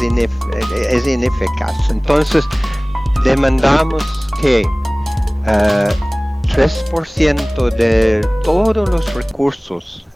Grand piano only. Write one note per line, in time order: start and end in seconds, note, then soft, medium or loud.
0.00 0.18 C6 medium
0.41 0.60 C#6 medium
0.63 0.93 D#6 medium
0.95 1.24 C#6 medium
1.26 1.44 C6 medium
1.47 1.65 B5 loud
1.68 1.87 A5 medium
2.10 2.29 B5 medium
2.32 2.62 D6 medium
2.64 2.93 C#6 medium
2.95 3.13 B5 medium
3.16 3.35 D#6 loud
3.37 3.56 C6 medium
3.79 3.98 C#6 medium
4.01 4.31 D#6 medium
4.33 4.62 C#6 medium
4.64 4.82 C6 medium
4.85 5.04 A#5 loud
5.06 5.25 G#5 medium
5.48 5.67 A#5 medium
5.70 6.00 C#6 medium
6.02 6.11 A#5 medium
6.12 6.30 G#5 medium
6.54 6.72 D#5 loud
6.75 6.94 C5 medium
7.17 7.36 C#5 medium
7.39 7.69 D#5 medium
7.71 8.00 C#5 medium
8.02 8.20 C5 medium
8.23 8.41 B4 medium
8.44 8.63 A4 medium
8.86 9.05 B4 medium
9.08 9.31 D5 medium